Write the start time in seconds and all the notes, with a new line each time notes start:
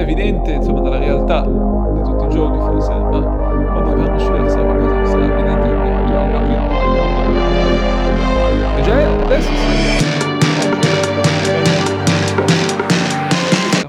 Already playing: G4 D5 G5
0.07 F1 G#3 C4 F4
0.40 C5
1.73 G#1 C4 D#4 G#4
2.12 D#5
2.29 A#5
3.38 G1 G3 A#3 D4 G4 D5
3.61 D5
4.00 D5
4.16 G5
4.83 D5
6.69 F1 F3 G#3 C4 F4 C5
7.04 C5
7.31 D5
8.14 C5
8.34 G#1 D#3 G#3 G#4
8.53 D#5
8.72 A#5
9.17 D1 D3 A3 B3 D4 F#4, reverse cymbal
9.31 A4 E5
10.00 G2 D3 A#3 G4 D5, snare, closed hi-hat, riser
10.11 D5 G5
10.21 cross-stick, closed hi-hat
10.42 snare, closed hi-hat
10.62 D5, closed hi-hat
10.73 cross-stick
10.83 snare, closed hi-hat
10.93 cross-stick
11.04 cross-stick, closed hi-hat
11.24 snare, closed hi-hat
11.45 D5, closed hi-hat
11.66 snare, closed hi-hat
11.86 cross-stick, closed hi-hat
12.07 snare, closed hi-hat
12.28 closed hi-hat
12.38 cross-stick
12.48 snare, closed hi-hat
12.69 closed hi-hat
12.79 cross-stick
12.90 snare, closed hi-hat
13.11 closed hi-hat
13.31 F2 F3 G#3 C4 F4 C5, snare, closed hi-hat
13.45 C5
13.52 snare, closed hi-hat
13.73 snare, closed hi-hat